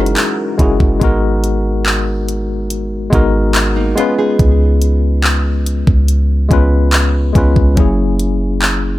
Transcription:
Already playing: 808-style bass F#1, analog synth pad E3 F#3 F#4 A#4, tine electric piano G#3 C#4 E4 F#4 A#4, nylon-string guitar D#4 G#4
0.06 closed hi-hat
0.17 clap, closed hi-hat
0.58 808-style bass F#1, tine electric piano G#3 C#4 E4 F#4, kick, closed hi-hat
0.62 tine electric piano G#4
0.80 808-style bass F#1, kick
1.00 808-style bass G#1, tine electric piano G#3 B3 D#4 F#4, kick, closed hi-hat
1.04 tine electric piano A#4
1.44 closed hi-hat
1.86 clap
2.29 closed hi-hat
2.70 closed hi-hat
3.10 808-style bass G#1, tine electric piano G#3 B3 D#4 F#4, kick, closed hi-hat
3.15 tine electric piano A#4
3.55 clap, closed hi-hat
3.76 nylon-string guitar A#3 D#4
3.95 tine electric piano G#3 B3 C#4 F4, nylon-string guitar B3 F4, closed hi-hat
4.00 tine electric piano B4
4.19 nylon-string guitar D#4 G#4
4.39 808-style bass C#2, kick, closed hi-hat
4.82 closed hi-hat
5.24 clap
5.66 closed hi-hat
5.87 808-style bass C#2, kick
6.08 closed hi-hat
6.49 808-style bass C#2, tine electric piano G#3 B3 C#4 F4, kick, closed hi-hat
6.53 tine electric piano B4
6.93 clap, closed hi-hat
7.33 808-style bass C#2, tine electric piano G#3 B3 C#4 F4, kick, closed hi-hat
7.38 tine electric piano B4
7.56 808-style bass C#2, kick
7.75 808-style bass F#1, tine electric piano F#3 A#3 C#4 E4, kick, closed hi-hat
7.80 tine electric piano G#4
8.19 closed hi-hat
8.62 clap

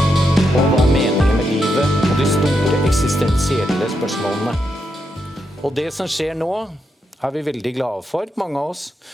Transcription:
Already playing: fingered electric bass F#1, string section E3 F#3 A3 C#4 E4, alto saxophone C#5
0.16 closed hi-hat, tambourine
0.36 snare, closed hi-hat, tambourine
0.57 tine electric piano F#3 A3 C#4 E4 A4, closed hi-hat
0.77 fingered electric bass G1, string section D3 G3 B3 E4, tine electric piano G3 B3 D4 E4 A4, kick, closed hi-hat, tambourine
0.99 closed hi-hat, tambourine
1.20 alto saxophone G4, kick, closed hi-hat, tambourine
1.41 closed hi-hat
1.62 alto saxophone A4, closed hi-hat, tambourine
1.83 fingered electric bass G1, closed hi-hat, tambourine
2.03 fingered electric bass G1, snare, closed hi-hat, tambourine
2.24 tine electric piano G3 B3 D4 E4 A4, closed hi-hat
2.45 alto saxophone B4, closed hi-hat, tambourine
2.65 tine electric piano G3 B3 D4 E4 A4, closed hi-hat, tambourine
2.87 alto saxophone A4, kick, closed hi-hat, tambourine
3.08 closed hi-hat
3.28 alto saxophone A4, kick, closed hi-hat, tambourine
3.49 closed hi-hat, tambourine
3.69 alto saxophone F#4, snare, closed hi-hat, tambourine
3.91 closed hi-hat
4.11 alto saxophone G4, closed hi-hat, tambourine
4.32 closed hi-hat, tambourine
4.53 alto saxophone E4, kick, closed hi-hat, tambourine
4.75 closed hi-hat
4.94 closed hi-hat, tambourine
5.16 fingered electric bass G1, alto saxophone A4, closed hi-hat, tambourine
5.36 fingered electric bass G1, snare, closed hi-hat, tambourine
5.57 tine electric piano G3 B3 D4 E4 A4, closed hi-hat
5.78 alto saxophone G4, closed hi-hat, tambourine
5.99 tine electric piano G3 B3 D4 E4 A4, closed hi-hat, tambourine
6.20 kick, closed hi-hat, tambourine
6.42 closed hi-hat
6.61 fingered electric bass E1, kick, closed hi-hat, tambourine
6.83 closed hi-hat, tambourine
7.03 snare, closed hi-hat, tambourine
7.23 tine electric piano G3 B3 D4 E4 A4, closed hi-hat
7.44 fingered electric bass E1, tine electric piano G3 B3 D4 E4 A4, kick, closed hi-hat, tambourine
7.66 closed hi-hat, tambourine

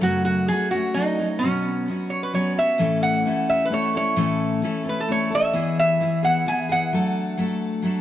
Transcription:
0.01 steel-string acoustic guitar F#2 C#3 F#3 A3 C#4 F#4, resonator guitar played with a steel bar F#4
0.25 resonator guitar played with a steel bar F#4
0.48 steel-string acoustic guitar F#3 A3 C#4 F#4, resonator guitar played with a steel bar G#4
0.71 steel-string acoustic guitar A3 C#4 F#4, resonator guitar played with a steel bar F#4
0.76 steel-string acoustic guitar F#3
0.94 steel-string acoustic guitar F#3 A3 C#4 F#4, resonator guitar played with a steel bar D#4
1.19 steel-string acoustic guitar F#3 A3 C#4 F#4
1.39 steel-string acoustic guitar B2, resonator guitar played with a steel bar C#4
1.44 steel-string acoustic guitar F#3 B3 C#4 F#4
1.88 steel-string acoustic guitar F#3 B3 C#4 F#4
2.10 resonator guitar played with a steel bar C#5
2.23 resonator guitar played with a steel bar B4
2.33 steel-string acoustic guitar F#3 B3 C#4 F#4, resonator guitar played with a steel bar C#5
2.56 steel-string acoustic guitar B3 C#4 F#4, resonator guitar played with a steel bar E5
2.78 steel-string acoustic guitar A2 E3 A3 C#4 E4 A4
3.03 resonator guitar played with a steel bar F#5
3.25 steel-string acoustic guitar A3 C#4 E4 A4
3.50 resonator guitar played with a steel bar E5
3.65 resonator guitar played with a steel bar B4
3.70 steel-string acoustic guitar A3 C#4 E4 A4, resonator guitar played with a steel bar C#5
3.94 steel-string acoustic guitar A3 C#4 E4 A4, resonator guitar played with a steel bar C#5
4.16 steel-string acoustic guitar A2 E3 A3 C#4 E4 A4
4.62 steel-string acoustic guitar A3 C#4 E4 A4
4.84 steel-string acoustic guitar A3 C#4 E4 A4
4.89 resonator guitar played with a steel bar B4
5.00 resonator guitar played with a steel bar A4
5.08 steel-string acoustic guitar A3 C#4 E4 A4, resonator guitar played with a steel bar C#5
5.30 steel-string acoustic guitar A3 C#4 E4 A4
5.35 resonator guitar played with a steel bar E5
5.53 steel-string acoustic guitar E3 B3 E4 G#4
5.79 resonator guitar played with a steel bar E5
6.00 steel-string acoustic guitar E3 B3 E4 G#4
6.23 steel-string acoustic guitar B3 E4 G#4, resonator guitar played with a steel bar F#5
6.46 steel-string acoustic guitar E3 B3 E4 G#4, resonator guitar played with a steel bar G#5
6.69 steel-string acoustic guitar B3 E4 G#4, resonator guitar played with a steel bar F#5
6.93 steel-string acoustic guitar F#3 A3 D4 A4
7.37 steel-string acoustic guitar F#3 A3 D4 A4
7.82 steel-string acoustic guitar F#3 A3 D4 A4

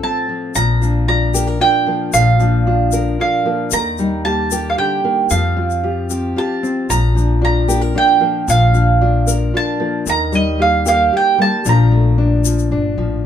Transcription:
Already playing: steel-string acoustic guitar A2 F3 F4 A4
0.03 steel-string acoustic guitar C4, mandolin A5
0.29 steel-string acoustic guitar F3
0.55 upright bass A#1, steel-string acoustic guitar A#2, upright piano F3, mandolin A#5, shaker
0.82 steel-string acoustic guitar F3, upright piano D4, shaker
1.08 steel-string acoustic guitar D4, upright piano F4, mandolin A#5
1.34 upright piano A#3, steel-string acoustic guitar G4, shaker
1.47 steel-string acoustic guitar A#4
1.61 steel-string acoustic guitar D4, upright piano F4, mandolin G5
1.87 steel-string acoustic guitar F3, upright piano A#3
2.13 upright bass A#1, steel-string acoustic guitar A#2, upright piano F3, mandolin F5, shaker
2.40 steel-string acoustic guitar F3, upright piano D4, shaker
2.67 steel-string acoustic guitar D4, upright piano F4
2.92 upright piano A#3, steel-string acoustic guitar A#4, shaker
3.19 steel-string acoustic guitar D4, upright piano F4, mandolin F5
3.45 steel-string acoustic guitar F3, upright piano A#3
3.71 upright bass D#2, steel-string acoustic guitar D#3, upright piano A#3, mandolin A#5, shaker
3.98 steel-string acoustic guitar G3, upright piano D#4, shaker
4.25 steel-string acoustic guitar A#3, upright piano G4, mandolin A5
4.51 upright piano A#3, steel-string acoustic guitar G4, shaker
4.70 mandolin F5
4.78 steel-string acoustic guitar D3, upright piano G4, mandolin G5
5.04 steel-string acoustic guitar D#3, upright piano A#3
5.30 upright bass F2, upright piano F3, steel-string acoustic guitar F3, mandolin F5, shaker
5.56 steel-string acoustic guitar C4, upright piano F4
5.70 shaker
5.83 steel-string acoustic guitar F4, upright piano G4
6.10 upright piano C4, steel-string acoustic guitar G4, shaker
6.36 steel-string acoustic guitar F4, upright piano G4, mandolin A5
6.63 steel-string acoustic guitar C4, upright piano C4, shaker
6.89 upright bass A#1, steel-string acoustic guitar A#2, upright piano F3, mandolin A#5, shaker
7.15 steel-string acoustic guitar F3, upright piano D4, shaker
7.42 steel-string acoustic guitar D4, upright piano F4, mandolin A#5
7.68 upright piano A#3, steel-string acoustic guitar G4, shaker
7.81 steel-string acoustic guitar A#4
7.95 steel-string acoustic guitar D4, upright piano F4, mandolin G5
8.20 steel-string acoustic guitar F3, upright piano A#3
8.48 upright bass A#1, steel-string acoustic guitar A#2, upright piano F3, mandolin F5, shaker
8.74 steel-string acoustic guitar F3, upright piano D4, shaker
9.01 steel-string acoustic guitar D4, upright piano F4
9.27 upright piano A#3, steel-string acoustic guitar A#4, shaker
9.54 steel-string acoustic guitar D4, upright piano F4, mandolin A5
9.80 steel-string acoustic guitar F3, upright piano A#3
10.06 upright bass D#2, upright piano D#3, steel-string acoustic guitar D#3, mandolin A#5, shaker
10.32 steel-string acoustic guitar G3, upright piano D#4, mandolin D#5, shaker
10.59 steel-string acoustic guitar A#3, upright piano G4, mandolin F5
10.86 upright piano A#3, steel-string acoustic guitar G4, mandolin F5, shaker
11.13 steel-string acoustic guitar A#3, upright piano G4
11.17 mandolin G5
11.38 steel-string acoustic guitar G3, upright piano A#3, mandolin A5
11.65 upright bass A#1, steel-string acoustic guitar A#2 F3 D4 F4, upright piano F3, shaker
11.69 mandolin A#5
11.92 steel-string acoustic guitar F3, upright piano A3
12.18 steel-string acoustic guitar D4, upright piano D4
12.45 upright piano F3, shaker
12.58 shaker
12.71 upright bass G1, upright piano D4, steel-string acoustic guitar D4
12.98 upright bass A1, steel-string acoustic guitar F3, upright piano F3

